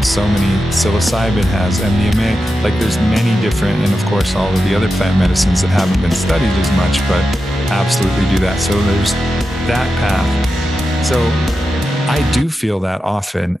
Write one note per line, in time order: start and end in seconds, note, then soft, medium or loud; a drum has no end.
0.02 0.35 E1 loud
0.02 2.10 E2 medium
0.02 2.10 B2 loud
0.02 2.12 E3 loud
0.02 kick loud
0.02 closed hi-hat medium
0.37 0.70 E1 medium
0.37 closed hi-hat medium
0.72 1.05 E1 medium
0.72 closed hi-hat medium
1.07 1.40 B1 medium
1.07 snare loud
1.07 closed hi-hat loud
1.42 1.75 E2 medium
1.42 kick medium
1.42 closed hi-hat medium
1.77 2.09 E1 medium
1.77 closed hi-hat medium
2.11 2.44 D#2 loud
2.11 4.19 B2 medium
2.11 4.20 F#3 loud
2.11 kick loud
2.11 closed hi-hat loud
2.15 4.21 B3 loud
2.46 2.79 D#2 loud
2.46 closed hi-hat medium
2.81 3.13 D#2 medium
2.81 closed hi-hat medium
3.16 3.48 A#2 medium
3.16 snare loud
3.16 closed hi-hat loud
3.51 3.83 D#3 medium
3.51 kick medium
3.51 closed hi-hat medium
3.86 4.18 G#2 loud
3.86 closed hi-hat medium
4.21 4.53 F#1 medium
4.21 6.27 F#2 loud
4.21 6.28 C#3 loud
4.21 6.29 F#3 loud
4.21 kick loud
4.21 closed hi-hat medium
4.55 4.87 F#1 medium
4.55 closed hi-hat medium
4.90 5.22 F#1 medium
4.90 closed hi-hat medium
5.25 5.57 C#2 medium
5.25 kick medium
5.43 kick medium
5.59 5.91 F#2 medium
5.78 snare medium
5.94 6.26 F#1 loud
5.94 kick medium
6.12 snare medium
6.29 6.61 C#2 medium
6.29 6.97 C#3 loud
6.29 6.66 G#3 loud
6.29 6.64 C#4 loud
6.29 6.62 F4 loud
6.29 kick loud
6.29 ride loud
6.63 6.96 C#2 medium
6.63 6.99 G#3 medium
6.63 6.99 C#4 medium
6.63 7.00 F4 medium
6.63 ride medium
6.98 7.30 C#2 medium
6.98 7.65 C#3 medium
6.98 7.35 G#3 medium
6.98 7.33 C#4 medium
6.98 7.32 F4 medium
6.98 ride medium
7.33 7.65 C#2 loud
7.33 7.66 G#3 medium
7.33 7.67 C#4 medium
7.33 7.69 F4 medium
7.33 kick medium
7.33 snare loud
7.33 ride loud
7.66 7.99 B2 medium
7.66 8.34 C#3 medium
7.66 8.04 G#3 medium
7.66 8.02 C#4 loud
7.66 8.00 F4 medium
7.66 ride medium
8.02 8.34 B1 medium
8.02 8.36 G#3 medium
8.02 8.36 C#4 medium
8.02 8.35 F4 medium
8.02 ride medium
8.36 9.02 E1 loud
8.36 9.05 E3 loud
8.36 8.74 G#3 loud
8.36 8.73 B3 loud
8.36 8.70 E4 loud
8.36 kick loud
8.36 ride loud
8.72 9.06 G#3 medium
8.72 9.08 B3 medium
8.72 9.08 E4 medium
8.72 ride medium
9.05 9.71 E1 medium
9.05 9.74 E3 medium
9.05 9.43 G#3 medium
9.05 9.41 B3 medium
9.05 ride loud
9.09 9.40 E4 medium
9.41 9.75 G#3 medium
9.41 9.76 B3 medium
9.41 9.78 E4 medium
9.41 kick medium
9.41 snare loud
9.41 ride medium
9.75 10.07 E1 medium
9.75 10.42 E3 medium
9.75 10.12 G#3 medium
9.75 10.11 B3 medium
9.75 10.09 E4 medium
9.75 ride medium
10.09 10.41 C#2 loud
10.09 10.43 B3 medium
10.09 10.42 E4 medium
10.09 ride medium
10.13 10.44 G#3 medium
10.44 10.76 D#2 loud
10.44 11.12 D#3 medium
10.44 10.82 F#3 loud
10.44 10.79 B3 loud
10.44 10.78 D#4 loud
10.44 kick loud
10.44 crash medium
10.78 11.10 D#2 loud
10.78 11.14 B3 medium
10.78 11.15 D#4 medium
10.78 ride medium
10.82 11.14 F#3 medium
11.13 11.45 D#2 medium
11.13 11.81 D#3 medium
11.13 11.49 F#3 medium
11.13 11.48 B3 medium
11.13 11.46 D#4 medium
11.13 ride medium
11.47 11.79 D#2 loud
11.47 11.83 F#3 medium
11.47 11.84 B3 medium
11.47 11.85 D#4 medium
11.47 kick medium
11.47 snare loud
11.47 ride medium
11.82 12.13 C#3 medium
11.82 12.44 D#3 medium
11.82 12.19 F#3 medium
11.82 12.18 B3 loud
11.82 ride medium
11.86 12.16 D#4 loud
12.16 12.44 C#2 loud
12.16 12.44 F#3 medium
12.16 12.44 B3 medium
12.16 12.44 D#4 medium
12.16 ride medium